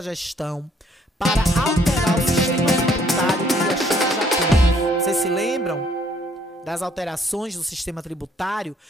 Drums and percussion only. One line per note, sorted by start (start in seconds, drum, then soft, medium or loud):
1.25 cross-stick soft
1.25 snare soft
1.25 closed hi-hat medium
1.25 cabasa soft
1.35 closed hi-hat medium
1.46 open hi-hat loud
1.46 cabasa medium
1.56 closed hi-hat medium
1.56 cabasa medium
1.66 cross-stick medium
1.66 closed hi-hat medium
1.66 cabasa soft
1.76 closed hi-hat medium
1.86 snare medium
1.86 open hi-hat loud
1.86 cabasa medium
1.96 closed hi-hat medium
1.96 cabasa soft
2.07 cross-stick soft
2.07 snare medium
2.07 closed hi-hat medium
2.07 cabasa soft
2.17 closed hi-hat medium
2.27 open hi-hat loud
2.27 cabasa medium
2.37 cross-stick soft
2.37 snare medium
2.37 cabasa soft
2.47 closed hi-hat medium
2.47 cabasa soft
2.58 closed hi-hat medium
2.68 snare medium
2.68 open hi-hat loud
2.68 cabasa loud
2.78 cross-stick medium
2.78 closed hi-hat medium
2.78 cabasa medium
2.88 kick loud
2.88 snare medium
2.88 closed hi-hat medium
2.88 cabasa soft
2.99 closed hi-hat medium
3.09 snare medium
3.09 open hi-hat loud
3.09 cabasa loud
3.19 closed hi-hat medium
3.19 cabasa medium
3.29 kick loud
3.29 snare medium
3.29 closed hi-hat medium
3.29 cabasa soft
3.39 closed hi-hat medium
3.50 snare medium
3.50 open hi-hat loud
3.50 cabasa loud
3.60 closed hi-hat medium
3.60 cabasa medium
3.70 kick loud
3.70 snare medium
3.70 closed hi-hat medium
3.70 cabasa soft
3.80 snare medium
3.80 closed hi-hat medium
3.90 snare loud
3.90 open hi-hat loud
3.90 cabasa loud
4.00 snare medium
4.00 closed hi-hat medium
4.00 cabasa medium
4.11 kick loud
4.11 snare loud
4.11 closed hi-hat medium
4.11 cabasa soft
4.21 snare medium
4.21 closed hi-hat medium
4.31 snare loud
4.31 open hi-hat loud
4.31 cabasa medium
4.42 snare loud
4.42 closed hi-hat medium
4.42 cabasa medium
4.52 kick loud
4.52 snare loud
4.52 open hi-hat medium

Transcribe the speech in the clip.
gestão para alterar o sistema tributário de Riachão do Jacuípe. Vocês se lembram das alterações do sistema tributário,